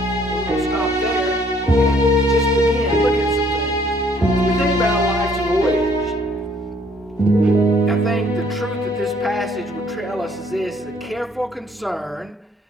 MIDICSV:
0, 0, Header, 1, 3, 480
1, 0, Start_track
1, 0, Tempo, 794702
1, 1014, Time_signature, 6, 3, 24, 8
1, 1014, Tempo, 831025
1, 1974, Tempo, 875912
1, 2454, Tempo, 927357
1, 2934, Tempo, 991736
1, 3414, Tempo, 1069519
1, 6183, End_track
2, 0, Start_track
2, 0, Title_t, "Violin section"
2, 0, Program_c, 0, 48
2, 0, Note_on_c, 0, 68, 55
2, 274, Note_off_c, 0, 68, 0
2, 288, Note_on_c, 0, 66, 63
2, 1012, Note_off_c, 0, 66, 0
2, 1014, Note_on_c, 0, 70, 74
2, 1715, Note_off_c, 0, 70, 0
2, 1731, Note_on_c, 0, 68, 57
2, 2454, Note_off_c, 0, 68, 0
2, 2456, Note_on_c, 0, 65, 76
2, 3157, Note_off_c, 0, 65, 0
2, 3168, Note_on_c, 0, 63, 50
2, 3413, Note_off_c, 0, 63, 0
2, 3896, Note_on_c, 0, 59, 35
2, 5567, Note_off_c, 0, 59, 0
2, 6183, End_track
3, 0, Start_track
3, 0, Title_t, "Grand piano"
3, 0, Program_c, 1, 0
3, 0, Control_c, 1, 64, 127
3, 0, Note_on_c, 1, 35, 40
3, 297, Note_on_c, 1, 63, 31
3, 299, Note_on_c, 1, 70, 30
3, 991, Note_off_c, 1, 35, 0
3, 993, Note_off_c, 1, 63, 0
3, 993, Note_off_c, 1, 70, 0
3, 1013, Note_on_c, 1, 37, 46
3, 1025, Control_c, 1, 64, 0
3, 1110, Control_c, 1, 64, 127
3, 1734, Note_on_c, 1, 63, 35
3, 1735, Note_on_c, 1, 68, 36
3, 2431, Note_off_c, 1, 37, 0
3, 2434, Note_off_c, 1, 63, 0
3, 2434, Note_off_c, 1, 68, 0
3, 2451, Note_on_c, 1, 35, 49
3, 2465, Control_c, 1, 64, 0
3, 2571, Control_c, 1, 64, 127
3, 3167, Note_on_c, 1, 68, 34
3, 3168, Note_on_c, 1, 63, 31
3, 3873, Note_off_c, 1, 35, 0
3, 3873, Note_off_c, 1, 63, 0
3, 3873, Note_off_c, 1, 68, 0
3, 3887, Note_on_c, 1, 44, 32
3, 3904, Control_c, 1, 64, 0
3, 3919, Note_on_c, 1, 56, 30
3, 3950, Note_on_c, 1, 70, 30
3, 3980, Note_on_c, 1, 63, 30
3, 3983, Control_c, 1, 64, 127
3, 4015, Note_on_c, 1, 68, 27
3, 4048, Note_on_c, 1, 75, 30
3, 5558, Note_off_c, 1, 44, 0
3, 5590, Note_off_c, 1, 56, 0
3, 5621, Note_off_c, 1, 70, 0
3, 5651, Note_off_c, 1, 63, 0
3, 5686, Note_off_c, 1, 68, 0
3, 5719, Note_off_c, 1, 75, 0
3, 6183, End_track
0, 0, End_of_file